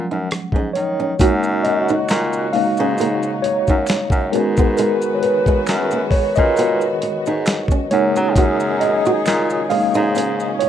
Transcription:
0.00 1.21 F3 medium
0.00 1.21 F#3 soft
0.00 1.19 G#3 soft
0.00 1.21 C#4 soft
0.00 0.70 F#5 medium
0.11 0.28 F#2 medium
0.11 0.24 D#4 medium
0.31 0.41 G#2 soft
0.31 cross-stick loud
0.31 closed hi-hat medium
0.52 0.71 G#2 medium
0.52 0.69 C#4 medium
0.52 kick medium
0.73 1.14 D#3 medium
0.73 1.66 C#5 medium
0.73 muted nylon-string guitar stroke soft
0.73 closed hi-hat medium
1.00 1.13 C#4 medium
1.19 1.96 F#2 loud
1.19 4.29 C#3 medium
1.19 3.84 D#3 medium
1.19 4.29 F#3 medium
1.19 2.52 G#3 soft
1.19 2.52 A#3 soft
1.19 3.84 C#4 medium
1.19 4.29 D#4 medium
1.19 2.53 D#4 medium
1.19 3.84 F#4 medium
1.19 1.36 F#4 medium
1.19 kick loud
1.19 closed hi-hat medium
1.19 maracas medium
1.43 maracas soft
1.63 2.49 D#5 loud
1.63 muted nylon-string guitar stroke soft
1.63 closed hi-hat medium
1.89 2.03 D#4 medium
1.89 maracas soft
2.09 2.48 A#2 loud
2.09 finger snap medium
2.09 muted nylon-string guitar stroke soft
2.09 snare loud
2.09 closed hi-hat medium
2.09 maracas medium
2.33 maracas soft
2.53 2.94 G#3 soft
2.53 2.94 A#3 soft
2.53 2.71 C#4 medium
2.53 2.95 D#4 soft
2.53 3.39 F5 medium
2.53 open hi-hat soft
2.77 3.34 G#2 medium
2.77 2.93 C#4 medium
2.77 maracas medium
2.98 3.15 A#3 medium
2.98 closed hi-hat medium
2.98 maracas medium
3.23 maracas soft
3.42 3.54 F#2 soft
3.42 4.35 C#5 medium
3.42 muted nylon-string guitar stroke soft
3.42 closed hi-hat medium
3.67 3.86 F#2 medium
3.67 3.82 D#4 medium
3.67 kick medium
3.67 maracas medium
3.87 3.99 F#2 soft
3.87 finger snap medium
3.87 snare loud
3.87 closed hi-hat medium
3.87 maracas medium
3.91 muted nylon-string guitar stroke soft
4.10 4.36 F#2 medium
4.10 kick medium
4.10 maracas medium
4.32 5.10 G#2 medium
4.32 7.87 D#3 medium
4.32 7.42 D#3 medium
4.32 7.87 G#3 medium
4.32 4.94 G#3 medium
4.32 4.94 B3 soft
4.32 4.50 C#4 medium
4.32 7.87 F#4 medium
4.32 4.94 F#4 medium
4.32 7.42 G#4 medium
4.32 4.76 A#4 medium
4.32 7.42 B4 medium
4.32 closed hi-hat medium
4.57 4.72 B3 medium
4.57 kick loud
4.57 maracas medium
4.77 4.94 G#3 medium
4.77 5.17 A#4 medium
4.77 closed hi-hat medium
4.77 maracas medium
5.02 maracas medium
5.15 5.22 C#5 medium
5.21 6.07 B4 medium
5.21 muted nylon-string guitar stroke soft
5.21 closed hi-hat medium
5.46 5.61 G#3 medium
5.46 kick medium
5.46 maracas soft
5.67 6.06 F#2 medium
5.67 finger snap medium
5.67 snare loud
5.67 closed hi-hat medium
5.67 maracas medium
5.91 6.06 A#3 medium
5.91 maracas soft
6.11 6.36 C#5 medium
6.11 muted nylon-string guitar stroke soft
6.11 kick medium
6.11 open hi-hat soft
6.36 6.93 A#2 medium
6.36 6.51 C#4 medium
6.36 7.95 D#5 medium
6.36 kick medium
6.36 maracas soft
6.57 6.74 B3 medium
6.57 6.98 F#4 medium
6.57 6.97 A#4 soft
6.57 6.97 B4 soft
6.57 closed hi-hat medium
6.57 maracas medium
6.81 maracas soft
7.02 7.12 G#2 soft
7.02 muted nylon-string guitar stroke soft
7.02 closed hi-hat medium
7.26 7.64 G#2 medium
7.26 7.40 D#4 medium
7.26 maracas medium
7.46 finger snap medium
7.46 snare loud
7.46 closed hi-hat medium
7.46 maracas medium
7.68 7.85 C#4 medium
7.68 kick medium
7.68 maracas soft
7.91 8.12 F#2 medium
7.91 10.68 C#3 medium
7.91 10.68 D#3 medium
7.91 10.68 F#3 medium
7.91 9.69 G#3 medium
7.91 9.69 A#3 medium
7.91 10.68 C#4 medium
7.91 9.68 D#4 medium
7.91 9.70 D#4 medium
7.91 10.68 G#4 medium
7.91 8.83 C#5 medium
7.91 muted nylon-string guitar stroke soft
7.91 closed hi-hat medium
8.16 8.38 F#3 loud
8.16 8.29 C#4 medium
8.16 maracas medium
8.36 9.12 F#2 loud
8.36 8.53 F#4 medium
8.36 kick loud
8.36 closed hi-hat medium
8.36 maracas medium
8.60 maracas medium
8.80 9.66 D#5 loud
8.80 muted nylon-string guitar stroke soft
8.80 closed hi-hat medium
9.05 9.19 F#4 medium
9.05 maracas soft
9.26 9.64 A#2 loud
9.26 finger snap medium
9.26 muted nylon-string guitar stroke soft
9.26 snare loud
9.26 closed hi-hat medium
9.26 maracas medium
9.50 maracas soft
9.70 10.11 G#3 soft
9.70 10.11 A#3 soft
9.70 10.68 C#4 medium
9.70 10.11 D#4 medium
9.70 9.87 D#4 medium
9.70 10.62 F5 loud
9.70 open hi-hat soft
9.94 10.51 G#2 medium
9.94 10.08 D#4 medium
9.94 maracas medium
10.15 10.32 C#4 medium
10.15 closed hi-hat medium
10.15 maracas medium
10.40 maracas soft
10.59 10.68 F#2 soft
10.59 10.68 C#5 loud
10.59 muted nylon-string guitar stroke soft
10.59 closed hi-hat medium

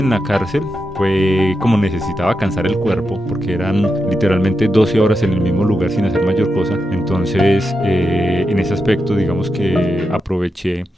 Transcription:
0.00 0.23 D3 soft
0.00 2.64 G3 soft
0.00 0.12 G4 soft
0.00 0.12 G5 soft
0.00 0.12 B5 soft
0.12 0.32 B5 soft
0.33 0.51 G5 soft
0.33 0.52 B5 soft
0.54 0.87 G4 soft
0.74 0.93 G5 soft
0.74 0.93 B5 soft
0.95 1.14 G5 soft
0.95 1.15 B5 soft
1.17 1.50 D3 soft
1.39 1.59 G5 soft
1.60 1.79 G5 soft
1.60 1.79 B5 soft
1.81 2.14 G4 soft
2.01 2.20 G5 soft
2.01 2.20 B5 soft
2.23 2.42 G5 soft
2.23 2.42 B5 soft
2.45 2.64 D3 soft
2.64 4.98 A#2 soft
2.64 3.84 A#4 medium
2.85 3.03 A#3 soft
3.05 3.22 A#3 soft
3.05 3.23 F4 soft
3.25 3.56 D3 soft
3.47 3.65 A#3 soft
3.66 3.83 A#3 soft
3.66 3.83 F4 soft
3.84 4.16 D3 soft
3.84 5.01 D5 medium
4.04 4.23 A#3 soft
4.24 4.41 A#3 soft
4.24 4.42 F4 soft
4.43 4.74 D3 soft
4.63 4.80 A#3 soft
4.82 4.99 A#3 soft
4.82 5.00 F4 soft
5.00 7.36 A#2 medium
5.00 6.18 C5 medium
5.22 5.52 D3 soft
5.40 5.57 A#3 soft
5.40 5.58 F4 medium
5.60 5.91 A#3 soft
5.78 6.10 D3 soft
5.96 6.15 A#3 soft
5.96 6.15 F4 soft
6.15 6.50 A#3 soft
6.15 7.39 A#4 medium
6.37 6.70 D3 medium
6.58 6.76 A#3 soft
6.58 6.77 F4 soft
6.79 7.12 A#3 soft
6.99 7.32 D3 soft
7.18 7.37 A#3 soft
7.18 7.38 F4 soft
7.39 9.74 C3 medium
7.39 9.77 F5 loud
7.60 7.79 A#3 soft
7.80 7.98 A#3 soft
7.80 7.98 G#4 soft
8.00 8.31 D#3 soft
8.19 8.37 A#3 soft
8.38 8.56 A#3 soft
8.38 8.57 G#4 soft
8.57 8.89 D#3 soft
8.78 8.96 A#3 soft
8.98 9.15 A#3 soft
8.98 9.16 G#4 soft
9.18 9.50 D#3 soft
9.38 9.56 A#3 soft
9.58 9.73 A#3 soft
9.58 9.76 G#4 soft
9.72 10.20 D#3 soft
9.72 10.20 F3 soft
9.72 10.20 A#3 soft
9.72 10.20 G4 soft
9.72 10.20 D#5 medium

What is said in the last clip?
en la cárcel fue como necesitaba cansar el cuerpo, porque eran literalmente 12 horas en el mismo lugar sin hacer mayor cosa. Entonces, eh, en ese aspecto, digamos que aproveché